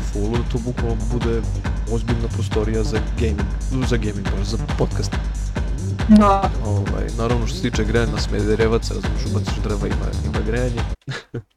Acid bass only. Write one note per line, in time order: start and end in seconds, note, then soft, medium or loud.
0.35 0.48 G1 medium
0.46 0.58 D3 medium
0.56 0.69 G3 medium
0.68 0.74 G2 medium
0.78 0.84 G2 medium
0.90 0.95 G2 loud
1.00 1.04 G2 loud
1.11 1.17 D3 loud
1.43 1.50 G2 loud
1.55 1.60 G2 medium
1.65 1.71 G2 medium
2.09 2.22 G1 medium
2.20 2.32 D3 medium
2.30 2.43 G3 medium
2.42 2.47 G2 medium
2.52 2.58 G2 medium
2.63 2.69 G2 loud
2.74 2.78 G2 loud
2.85 2.91 D3 loud
3.17 3.24 G2 loud
3.29 3.34 G2 medium
3.39 3.45 G2 medium
3.83 3.95 G1 medium
3.94 4.06 D3 medium
4.04 4.17 G3 medium
4.16 4.21 G2 medium
4.26 4.32 G2 medium
4.37 4.43 G2 loud
4.48 4.51 G2 loud
4.59 4.65 D3 loud
4.91 4.97 G2 loud
5.02 5.08 G2 medium
5.13 5.19 G2 medium
5.56 5.69 G1 medium
5.68 5.80 D3 medium
5.78 5.91 G3 medium
5.89 5.95 G2 medium
6.00 6.06 G2 medium
6.11 6.17 G2 loud
6.22 6.28 G2 loud
6.33 6.39 G3 loud
6.55 6.58 G2 medium
6.65 6.71 G2 medium
6.76 6.85 G2 medium
6.87 6.93 G2 medium
7.30 7.43 G1 medium
7.42 7.54 D3 medium
7.52 7.65 G3 medium
7.63 7.69 G2 medium
7.74 7.80 G2 medium
7.85 7.91 G2 loud
7.95 7.99 G2 loud
8.07 8.13 D3 loud
8.39 8.45 G2 medium
8.50 8.56 G2 medium
8.61 8.67 G2 medium
9.04 9.17 G1 medium
9.15 9.27 D3 medium
9.26 9.39 G3 medium
9.37 9.43 G2 medium
9.48 9.54 G2 medium
9.59 9.65 G2 loud
9.69 9.73 G2 loud
9.81 9.87 D3 loud
10.13 10.19 G2 loud
10.24 10.30 G2 medium
10.35 10.41 G2 medium
10.78 10.91 G1 medium
10.89 10.95 D3 medium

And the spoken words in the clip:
fullu, da to bukvalno bude ozbiljna prostorija za gaming, za gaming, bože, za podcast. Da. Ovaj, naravno što se tiče grejanja na smederevac, razumeš, ubaciš drva, ima, ima grejanje.